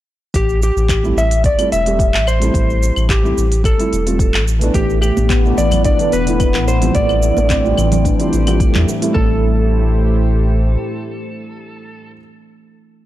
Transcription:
0.34 A1 G4, kick, open hi-hat, cabasa
0.49 cabasa
0.63 G4, cabasa
0.76 A1, cabasa
0.89 kick, clap, open hi-hat, cabasa, claves
1.03 G3 A3 C4 E4, cabasa
1.16 A1 E5, cabasa
1.31 open hi-hat, cabasa
1.44 D5, kick, open hi-hat, cabasa
1.58 G3 A3 C4 E4, open hi-hat, cabasa, claves
1.72 E1 E5, open hi-hat, cabasa
1.85 G3 A3 C4 G4, open hi-hat, cabasa
1.99 kick, open hi-hat, cabasa
2.14 A1, clap, cabasa
2.27 C5, cabasa, claves
2.40 G3 A3 C4 E4, open hi-hat, cabasa
2.54 A1, kick, open hi-hat, cabasa
2.70 cabasa
2.83 cabasa
2.96 A1, cabasa, claves
3.09 G4, kick, clap, open hi-hat, cabasa
3.23 G3 A3 C4 E4, cabasa
3.37 A1, cabasa
3.52 open hi-hat, cabasa
3.64 A4, kick, open hi-hat, cabasa, claves
3.78 G3 A3 C4 E4, open hi-hat, cabasa
3.92 E1, open hi-hat, cabasa
4.05 G3 A3 C4 F4, open hi-hat, cabasa
4.19 kick, open hi-hat, cabasa
4.34 A1, clap, cabasa, claves
4.48 cabasa
4.59 E3 A3 B3, open hi-hat, cabasa
4.63 D4
4.74 A1 A2 A3 G4, kick, open hi-hat, cabasa
4.84 A3
4.90 cabasa
5.02 G4, cabasa, claves
5.17 A1 D4, high conga, cabasa
5.30 B3, kick, clap, open hi-hat, cabasa
5.41 E3 A3 B4
5.45 B3 D4, cabasa
5.57 A1 E3 D5, high conga, cabasa
5.71 E3 E4, open hi-hat, low conga, cabasa, claves
5.85 D4 D5, kick, open hi-hat, cabasa
5.99 E3 A3 B3 D4, open hi-hat, cabasa
6.12 E1 B3 B4, open hi-hat, high bongo, cabasa
6.26 E3 A3 B3 E4, open hi-hat, cabasa
6.40 B3, kick, open hi-hat, cabasa, claves
6.54 A1, clap, high bongo, cabasa
6.68 C5, high bongo, cabasa
6.81 E3 F3 G3 C4, open hi-hat, high conga, cabasa
6.85 E4
6.95 A1 A3 D5, kick, open hi-hat, cabasa
7.09 cabasa, claves
7.23 cabasa
7.37 A1, high bongo, high conga, cabasa
7.50 C4, kick, clap, open hi-hat, cabasa
7.64 F3 G3 C4 E4, cabasa
7.77 A1 E3, cabasa, claves
7.92 E3 G4 C5, open hi-hat, low conga, cabasa
8.05 D4, kick, open hi-hat, cabasa
8.19 E3 F3 G3 C4 E4, open hi-hat, cabasa
8.33 A1 E4, open hi-hat, cabasa
8.46 F3 G3 C4 F4, open hi-hat, high bongo, high conga, cabasa, claves
8.60 A3, kick, open hi-hat, cabasa
8.75 E2, clap, low conga, cabasa
8.88 high bongo, cabasa
9.01 G3 A3 C4 E4, open hi-hat, cabasa
9.12 A1 A2 G3 A3 A4, kick
9.16 C4 E4
9.24 A3
9.32 E4
9.40 G4
9.49 C5

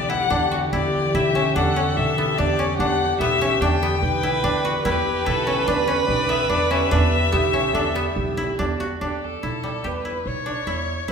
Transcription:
Already playing: B1 D3 E3 B3 D4 G4 D5
0.10 E4 F#5
0.30 E2 D4
0.51 F#4
0.73 E2 E4 G4 D5
1.14 B1 E4 E5
1.35 C#4
1.56 E2 D4 A4 F#5
1.76 C#4
1.97 B1 E5
2.18 B3
2.38 E2 D4 G4 D5
2.59 C#4
2.78 E2 D4 F#5
3.20 B1 B3 E5
3.41 C#4
3.61 E2 D4 G5
3.83 B3
4.02 B1 B4
4.23 E4
4.44 E2 D4
4.65 F#4
4.85 E2 E4 G4 B4
5.25 B1 E4 A4
5.47 C#4
5.68 E2 D4 B4
5.88 C#4
6.08 B1 D5
6.29 B3 E5
6.50 E2 D4 D5
6.71 C#4 E5
6.91 E2 D4
7.32 B1 B3 G4
7.53 C#4
7.73 E2 D4 A4
7.95 B3 G4
8.16 B1
8.37 E4
8.59 E2 D4
8.80 F#4
9.01 E2 D4 G4
9.24 A4
9.43 B1 E4
9.64 G3
9.84 E2 G4 B4
10.05 E4
10.26 B1 C#5
10.46 D4
10.67 E2 E4
11.08 E4

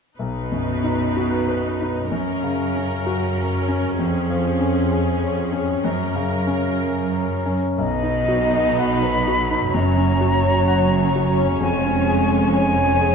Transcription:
0.17 B1 B2 D#4 B4
0.52 F#2
0.84 D#4
1.17 F#4
1.48 B4
1.81 D#4
2.10 F#2 C#4 A#4
2.43 C#3
2.76 C#4
3.06 F#4
3.38 A#4
3.68 C#4
3.98 F2 G#4
4.30 F3
4.61 C#4
4.91 G#4
5.22 C#5
5.52 C#4
5.83 F#2 A#4
6.15 C#3
6.47 C#4
6.80 A#4
7.13 C#5
7.46 C#4
7.77 B1 B2 F#3 D#4 B4 D#5
8.03 D#4
8.28 F#4
8.54 D#5
8.78 F#5 B5
9.03 B4
9.28 F#4
9.51 D#4
9.73 F#1 F#2 C#4 C#5 A#5
9.97 C#4
10.21 F#4
10.45 C#5
10.67 F#5
10.92 C#5
11.16 F#4
11.39 C#4
11.61 F1 F2 G#3 G#5
11.85 C#4
12.07 G#4
12.31 C#5
12.53 G#5
12.78 C#5
13.01 G#4

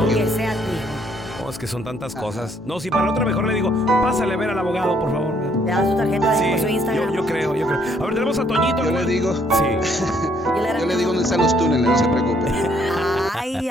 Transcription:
Already playing: A1 E3 A3
0.00 C#4 G#4 A4
2.92 D2 D5 A5 D6
3.17 A2
3.41 F#3
3.65 A3
3.87 E4 B4 F#5 B5
4.13 F#4
4.37 E4
4.61 F#4
4.83 E4 A4 E5 A5
5.08 A3
5.31 F#3
5.54 A2
5.76 D2 G4 D5 G5
5.99 D3
6.22 A3 A4 E5 A5
6.47 B3
6.69 F4
6.92 G4
7.15 F4
7.39 G4
7.62 F4 A5 B5
7.68 F6 G6
7.86 B3
8.10 A3
8.33 D3
8.55 E2 E5 B5 E6
8.80 B2
9.05 A3
9.29 D4
9.50 E4 C#5 G5 C#6
9.76 F#4
10.00 E4
10.24 F#4
10.45 E4 B4 F#5 B5
10.69 D4
10.93 A3
11.17 B2
11.38 E2 A4 E5 A5
11.64 B2
11.86 A3 B4 F5 B5
12.10 D4
12.33 F4
12.56 G4
12.79 F4
13.02 G4
13.24 F4

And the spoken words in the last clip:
Aunque sea tu hijo. Oh, es que son tantas cosas. No, si para la otra mejor le digo, pásale a ver al abogado, por favor. ¿verdad? Le da su tarjeta de Sí, por su Instagram. yo creo, yo creo. A ver, tenemos a Toñito. Yo ¿cuál- le digo, Sí. Yo le digo dónde están los túneles, no se preocupe. Ay.